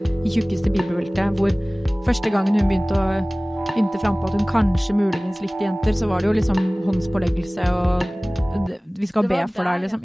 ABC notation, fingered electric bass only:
X:1
M:4/4
L:1/16
Q:"Swing 16ths" 1/4=83
K:F#m
V:1 name="Fingered electric bass" clef=bass
F,,,4 z2 G,,,2 G,,,2 z4 E,,,2- | E,,,4 z2 E,,,2 F,,,2 z6 | F,,,4 z2 G,,,2 z2 G,,, F,,, z G,,, ^E,,,2 |]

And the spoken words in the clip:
i tjukkeste bibelbeltet, hvor første gangen hun begynte å ynte frampå at hun kanskje muligens likte jenter, så var det jo liksom håndspåleggelse og Vi skal be for deg, liksom.